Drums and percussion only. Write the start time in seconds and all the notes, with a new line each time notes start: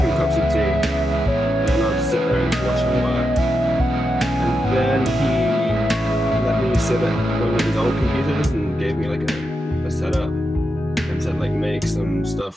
0.83 snare, ride, tambourine
1.26 kick
1.68 kick, ride
2.52 snare, ride, tambourine
3.36 kick, ride
3.79 kick
4.21 snare, ride, tambourine
5.06 ride
5.90 snare, ride, tambourine
6.75 kick, ride
7.59 snare, ride, tambourine
8.02 kick
8.44 kick, closed hi-hat
9.28 snare, closed hi-hat
10.13 kick, closed hi-hat
10.55 kick
10.97 snare, closed hi-hat
11.82 closed hi-hat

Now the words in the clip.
him cups of tea. And I'd sit there and just watch him work. Mhm. And then he let me sit at one of his old computers and gave me like a, a setup and said like make some stuff